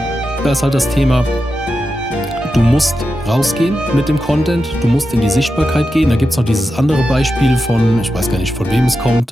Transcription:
Already playing: A#1 D#3 A#3 C#4 G4 A#4 G5
0.23 D#5
0.37 D#3 A#3 C#4 G4 A#4 C5
0.67 C#5
0.80 A#1 F3 G#3 D4 F4 A#4 D5
1.25 F3 G#3 D4 F4 A#4
1.53 G5
1.67 G#1 F3 G#3 D4 F4 A#4 G#5
1.97 G5
2.10 G1 F3 G#3 D4 F4 A#4 F5
2.42 D#5
2.53 F1 F3 G#3 D#4 F4 C5
2.59 D5
2.85 F4
2.99 F3 G#3 D#4 F4 G#4 C5
3.28 C5
3.41 A#1 F3 G#3 D4 F4 A#4 D5
3.74 D#5
3.86 F3 G#3 D4 F4 A#4 C5
4.18 A4
4.28 D#2 D#3 A#3 C#4 G4 A#4
4.72 C2 D#3 A#3 C#4 G4 A#4
5.15 C#2 D#3 A#3 C#4 G4 A#4 F5
5.46 D#5
5.60 D#2 D#3 A#3 C#4 G4 A#4
6.02 E2 E3 A#3 C#4 G4
6.46 E3 A#3 C#4 G4
6.90 A#1 E3 A#3 C#4 G4 A5
7.20 G5
7.35 E3 A#3 C#4 G4
7.78 A#1 F3 G#3 D4 F4 A#4
8.21 F3 G#3 D4 F4 A#4
8.64 F1 F3 G#3 D4 F4 A#4 G5
8.95 F5
9.07 F3 G#3 D4 F4 A#4

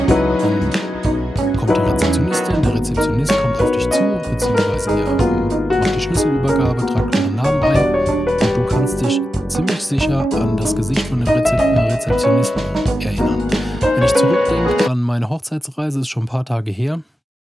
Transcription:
Already playing: F#3 B3 C#4 D#4 E4 F#4 G#4 C#5 D#5
0.08 C#2 F#3 B3 D#4 E4 B4, kick, closed hi-hat
0.39 D#4, snare, closed hi-hat
0.61 C#2, closed hi-hat
0.71 finger snap, snare, closed hi-hat
0.94 B1
1.03 B1 D#4, kick, closed hi-hat
1.36 C#4, kick, closed hi-hat
1.54 kick
1.67 C#2 F#3 D#4 E4 B4, muted clean electric guitar stroke, closed hi-hat
1.86 C#2 B3, kick
1.99 E2 B2 E3 G#3 C#4 E4, finger snap, snare, closed hi-hat
2.31 D#3 F#3 B3 F#4, muted clean electric guitar stroke, closed hi-hat
2.50 G1 D#4, kick, snare
2.63 G#1 A#3 B3 F#4, kick, closed hi-hat
2.94 D#4 A#4, kick, snare, closed hi-hat
3.27 C#5, finger snap, snare, closed hi-hat
3.59 B1 B3 D#4 F#4 A#4 B4, kick, closed hi-hat
3.81 B1
3.91 C#4 D#5, closed hi-hat
4.13 A#1
4.23 A#1, muted clean electric guitar stroke, closed hi-hat
4.42 B3 B4, snare
4.54 A#4, finger snap, muted clean electric guitar stroke, closed hi-hat
4.59 snare
4.74 kick
4.87 G1 D#4 G#4, closed hi-hat
5.05 C#4, closed hi-hat
5.19 G#1 A#3 B3 F4 F#4, kick, closed hi-hat
5.50 D#4, closed hi-hat
5.70 F#4, closed hi-hat
5.82 finger snap, snare, closed hi-hat
6.14 F#1 D#4 G#4, kick, closed hi-hat
6.35 F#1
6.48 C#4 A#4, closed hi-hat
6.65 kick
6.79 G#1 A#3 B3 F#4, muted clean electric guitar stroke, closed hi-hat
6.98 G#1 B3, kick
7.12 C#4, finger snap, snare, closed hi-hat
7.44 D#1 C#5, muted clean electric guitar stroke, closed hi-hat
7.62 D#4 D#5, kick, snare
7.75 E1 G3 B3 D4 F#4 D5, kick, closed hi-hat
7.94 C#5
8.06 D4, kick, closed hi-hat
8.27 B4, closed hi-hat
8.38 G4, finger snap, snare, closed hi-hat
8.70 G1 G3 D4 F#4, kick, closed hi-hat
8.91 G1
9.03 C#4, closed hi-hat
9.34 F#1, muted clean electric guitar stroke, kick, closed hi-hat
9.55 B3
9.67 finger snap, muted clean electric guitar stroke, snare, closed hi-hat
9.98 F#1 D#4, kick, closed hi-hat
10.20 C#4
10.31 F#1 G#3 A3 B3 E4, closed hi-hat
10.61 D#4, snare, closed hi-hat
10.94 finger snap, snare, closed hi-hat
11.25 G#1 D#4 D#5, kick, closed hi-hat
11.45 G#1 E5
11.58 C#4 D#5, kick, closed hi-hat
11.76 E5, kick
11.89 G#1, muted clean electric guitar stroke, closed hi-hat
12.09 G#1 B3 B4, kick, snare
12.23 C#4 C#5
12.43 snare
12.55 G1, muted clean electric guitar stroke, snare
12.75 D#4, snare
12.83 G#1 G#3 G#4 F#5 A#5, kick, closed hi-hat
12.88 B3
13.16 A#3 B3 F#4, kick, closed hi-hat
13.21 D#4
13.39 closed hi-hat
13.49 finger snap, snare, closed hi-hat
13.81 B1 D#4 C5, kick, closed hi-hat
14.01 B1 C#5
14.13 D#3 A#3 B3 C#4 D#4 B4, closed hi-hat
14.33 C#5
14.45 A#1, muted clean electric guitar stroke, closed hi-hat
14.65 B3 G#4, snare
14.78 B4, finger snap, muted clean electric guitar stroke, snare, closed hi-hat

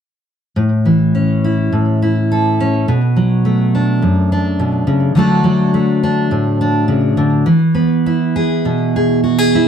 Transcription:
0.56 A2
0.85 E3
1.15 C#4
1.44 E4
1.72 A2
2.02 E4
2.32 A4
2.60 C#4
2.88 B2
3.16 F#3
3.45 A3
3.75 D4
4.02 F#2
4.32 D4
4.59 B2
4.87 C#3
5.15 D3 F#3 A3 D4 F#4
5.44 F#3
5.74 A3
6.03 D4
6.31 A2
6.61 D4
6.88 C#3
7.17 D3
7.46 E3
7.75 B3
8.06 E4
8.36 G#4
8.65 B2
8.96 G#4
9.24 F#4
9.38 G#4
9.55 E4

